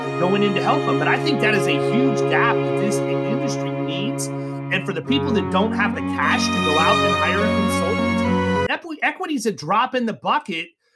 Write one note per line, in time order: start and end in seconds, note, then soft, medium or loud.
0.02 4.81 C#3 medium
0.02 4.85 F4 medium
0.02 4.46 G#4 medium
0.02 1.33 D#5 medium
1.31 4.45 C#5 medium
5.06 8.67 F#2 medium
5.06 5.38 C#3 medium
5.36 5.67 F#3 medium
5.66 5.97 A#3 medium
5.95 6.27 C#4 medium
6.24 6.57 A#3 medium
6.24 7.42 D#5 loud
6.24 7.39 D#6 loud
6.55 6.86 F#3 medium
6.84 7.14 C#3 medium
7.13 7.41 F#3 medium
7.38 7.71 A#3 medium
7.38 8.26 C#5 medium
7.38 8.25 C#6 medium
7.69 8.00 C#4 medium
7.99 8.29 A#3 medium
8.24 8.57 F#3 medium
8.24 8.67 B4 medium
8.24 8.67 B5 medium
8.56 8.67 C#3 medium